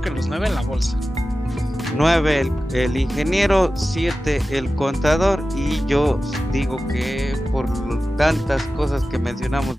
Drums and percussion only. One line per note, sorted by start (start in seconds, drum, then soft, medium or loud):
0.06 shaker soft
0.18 shaker soft
0.46 darbuka tek medium
0.46 shaker medium
0.61 mid tom medium
0.61 shaker soft
0.73 kick loud
0.73 shaker soft
1.02 shaker medium
1.18 shaker soft
1.30 shaker soft
1.45 darbuka dum medium
1.57 kick loud
1.57 darbuka ka medium
1.57 darbuka tek medium
1.57 shaker medium
1.74 darbuka dum medium
1.74 shaker soft
1.86 clap medium
1.86 mid tom medium
1.86 shaker soft
2.13 kick loud
2.13 darbuka tek medium
2.13 shaker medium
2.29 darbuka ka medium
2.29 shaker soft
2.42 shaker soft
2.58 kick medium
2.58 darbuka tek medium
2.70 darbuka ka medium
2.70 shaker medium
2.85 mid tom medium
2.85 darbuka ka medium
2.85 darbuka tek medium
2.85 shaker soft
2.98 kick loud
2.98 shaker soft
3.26 shaker medium
3.42 shaker soft
3.54 shaker soft
3.82 darbuka ka medium
3.82 shaker medium
3.97 kick loud
3.97 darbuka dum medium
3.97 shaker soft
4.09 clap medium
4.09 mid tom medium
4.09 shaker soft
4.26 darbuka ka medium
4.38 kick loud
4.38 mid tom medium
4.38 darbuka ka soft
4.38 darbuka dum medium
4.38 shaker medium
4.54 shaker soft
4.66 shaker soft
4.94 darbuka tek medium
4.94 shaker medium
5.10 mid tom medium
5.10 shaker soft
5.22 kick loud
5.22 shaker soft
5.50 shaker medium
5.66 shaker soft
5.78 shaker soft
5.94 darbuka dum medium
6.06 kick medium
6.06 darbuka ka medium
6.06 darbuka tek medium
6.06 shaker medium
6.22 darbuka dum medium
6.22 shaker soft
6.34 clap medium
6.34 mid tom medium
6.34 shaker soft
6.62 kick loud
6.62 darbuka tek medium
6.62 shaker medium
6.78 darbuka ka medium
6.78 shaker soft
6.90 shaker soft
7.05 darbuka tek medium
7.18 darbuka ka soft
7.18 shaker medium
7.34 mid tom medium
7.34 darbuka ka medium
7.34 darbuka tek medium
7.34 shaker soft
7.46 kick loud
7.46 shaker soft
7.75 shaker medium
7.91 shaker soft
8.03 shaker soft
8.31 darbuka ka medium
8.31 shaker medium
8.46 kick loud
8.46 darbuka dum medium
8.46 shaker soft
8.58 clap medium
8.58 mid tom medium
8.58 shaker soft
8.74 darbuka ka medium
8.86 kick loud
8.86 mid tom medium
8.86 darbuka ka medium
8.86 darbuka dum medium
8.86 shaker medium
9.03 shaker soft
9.15 shaker soft
9.43 darbuka tek medium
9.43 shaker medium
9.59 mid tom medium
9.59 shaker soft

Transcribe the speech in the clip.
que los nueve en la bolsa. 9 el, el, ingeniero, 7 el contador y yo digo que por tantas cosas que mencionamos